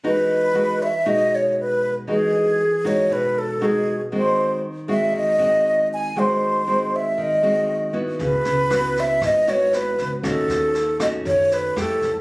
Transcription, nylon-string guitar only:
\new Staff \with { instrumentName = "Nylon-string guitar" } { \time 4/4 \key e \major \tempo 4 = 118 << { <gis dis' fis'>4 <gis dis' fis'>8 r8 <gis dis' fis'>2 | <gis dis' fis'>4 r8 <gis dis' fis'>4. <gis dis' fis'>8 r8 | <gis bis fis'>4 r8 <gis bis fis'>4 <gis bis fis'>4. | <gis bis fis'>4 <gis bis fis'>4. <gis bis fis'>4 <b e' fis'>8~ |
<b e' fis'>4 <b e' fis'>4. <b e' fis'>4. | <a cis' fis'>4 r8 <a cis' fis'>4. <a e' g'>8 r8 | } \\ { e2 b,2 | e2 b,2 | dis2 dis2 | dis2 dis2 |
cis2 gis,2 | dis2 dis4 r4 | } >> }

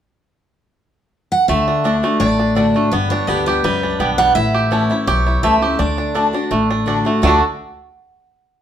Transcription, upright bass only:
\new Staff \with { instrumentName = "Upright bass" } { \clef bass \time 4/4 \key d \major \tempo 4 = 167 r1 | d,2 a,,2 | g,,4 d,4 cis,4 b,,4 | a,,2 b,,4 cis,4 |
d,2 a,,2 | d,8 r2. r8 | }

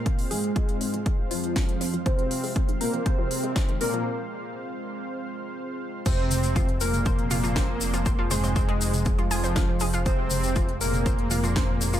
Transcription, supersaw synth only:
\new Staff \with { instrumentName = "Supersaw synth" } { \clef bass \time 4/4 \key f \minor \tempo 4 = 120 <bes, bes>8 <aes, aes>2 <f, f>4. | <c c'>4. <bes, bes>8 <c c'>4. <bes, bes>8 | r1 | <c c'>4. <bes, bes>2~ <bes, bes>8~ |
<bes, bes>8 <aes, aes>2 <f, f>4. | <c c'>4. <bes, bes>2~ <bes, bes>8 | }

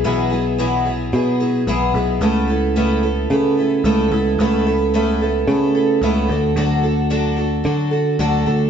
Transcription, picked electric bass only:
\new Staff \with { instrumentName = "Picked electric bass" } { \clef bass \time 4/4 \key a \lydian \tempo 4 = 110 b,,2 b,4 b,,8 b,,8 | cis,2 cis4 cis,8 cis,8 | cis,2 cis4 cis,8 d,8 | d,2 d4 d,8 d,8 | }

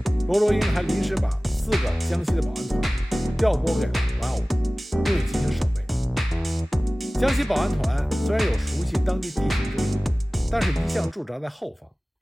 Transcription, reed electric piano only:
\new Staff \with { instrumentName = "Reed electric piano" } { \time 4/4 \key g \major \tempo 4 = 108 <g a b d' fis'>8 r16 <g a b d' g'>8. <g a b d' fis'>16 r2 r16 | <g a b d' fis'>8. <g a b d' fis'>16 r8 <g a b d' fis'>16 r8. <g a b d' a'>16 r4 r16 | <g a b d' fis'>8 r16 <g a b d' g'>8. <g a b d' fis'>16 r2 r16 | <g a b d' fis'>8. <g a b d' fis'>16 r8 <g a b d' fis'>16 r8. <g a b d' a'>16 r4 r16 |
<g a b d' fis'>8 r16 <g a b d' g'>8. <g a b d' fis'>16 r2 r16 | }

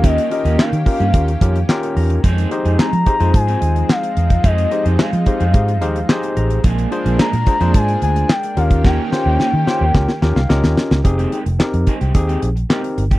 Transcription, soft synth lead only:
\new Staff \with { instrumentName = "Soft synth lead" } { \time 4/4 \key f \minor \tempo 4 = 109 ees''8 ees''8 f''2~ f''8 r8 | r4 bes''4 aes''4 f''4 | ees''8 ees''8 f''2~ f''8 r8 | r4 bes''4 aes''8 aes''8 g''8 f''8 |
g''2.~ g''8 r8 | r1 | }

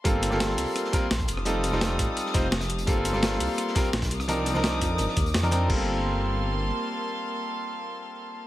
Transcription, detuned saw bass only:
\new Staff \with { instrumentName = "Detuned saw bass" } { \clef bass \time 4/4 \key g \minor \tempo 4 = 170 g,,8. g,,8. c,16 r4 r16 bes,,8 f,,8~ | f,,8. f,,8. a,,16 r8. f,,4. | g,,8. g,,8. c,16 r4 r16 bes,,8 c,8~ | c,8. c,8. f,8 g,,16 r16 ees,8 f,4 |
g,,2. r4 | r1 | }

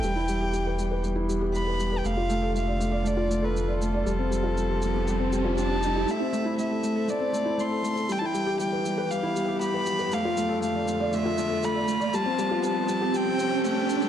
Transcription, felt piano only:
\new Staff \with { instrumentName = "Felt piano" } { \time 4/4 \key a \minor \tempo 4 = 119 g16 e'16 g16 g'16 g16 b'16 g16 b'16 g16 e'16 g16 g'16 g16 b'16 g16 b'16 | a16 f'16 a16 a'16 a16 d''16 a16 d''16 a16 f'16 a16 a'16 a16 d''16 a16 d''16 | g16 c'16 g16 f'16 g16 g'16 g16 g'16 g16 c'16 g16 f'16 g16 g'16 g16 g'16 | a16 c'16 a16 e'16 a16 a'16 a16 a'16 a16 c'16 a16 e'16 a16 a'16 a16 a'16 |
g16 e'16 g16 g'16 g16 b'16 g16 b'16 g16 e'16 g16 g'16 g16 b'16 g16 b'16 | a16 f'16 a16 a'16 a16 d''16 a16 d''16 a16 f'16 a16 a'16 a16 d''16 a16 d''16 | g16 c'16 g16 f'16 g16 g'16 g16 g'16 g16 c'16 g16 c'16 a16 a16 c'16 g16 | }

